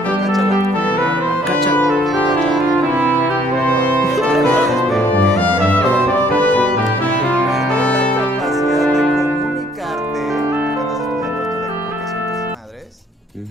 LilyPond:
<<
  \new Staff \with { instrumentName = "Cor anglais" } { \time 6/8 \key d \dorian \tempo 4. = 86 g'8 a'8 g'8 a'8 b'8 c''8 | b'4 a'8 g'8 e'8 f'8 | e'4 g'8 c''4. | a'8 b'8 c''8 d''4 f''8 |
e''8 c''8 d''8 b'4 g'8 | e'8 f'8 g'8 a'4 g'8 | d'2~ d'8 r8 | f'4 g'8 a'8 c''8 b'8 |
a'4 g'8 a'4. | }
  \new Staff \with { instrumentName = "Cornet" } { \time 6/8 \key d \dorian g'8 a'8 g'8 a'8 b'8 c''8 | b'4 a'8 g'8 e'8 f'8 | e'4 g'8 c''4. | a'8 b'8 c''8 d''4 f''8 |
e''8 c''8 d''8 b'4 g'8 | e'8 f'8 g'8 a'4 g'8 | d'2~ d'8 r8 | f''4. f''4. |
f''4. f''4. | }
  \new Staff \with { instrumentName = "Lute" } { \time 6/8 \key d \dorian <b d'>2. | <a d'>2. | <c' e'>4. <c' e'>4. | <a d'>4. <a d'>4. |
<b d'>4. <b d'>4. | <c' e'>2. | <a f'>2. | <a d'>2. |
<a c'>4. <a c'>4. | }
  \new Staff \with { instrumentName = "Lute" } { \clef bass \time 6/8 \key d \dorian g4. e4. | d2. | c2. | d8 c8 b,8 a,8 g,8 f,8 |
g,8 b,8 c8 d8 b,8 a,8 | c2. | d2~ d8 r8 | d2. |
f2. | }
  \new Staff \with { instrumentName = "Trombone" } { \clef bass \time 6/8 \key d \dorian b2. | f2. | e4. e4. | f2. |
g4. g4. | g2. | f2~ f8 r8 | a4. a4. |
a4. a4. | }
  \new Staff \with { instrumentName = "Cello" } { \clef bass \time 6/8 \key d \dorian g4. e4. | d2. | c2. | d8 c8 b,8 a,8 g,8 f,8 |
g,8 b,8 c8 d8 b,8 a,8 | c2. | d2~ d8 r8 | d2. |
f2. | }
>>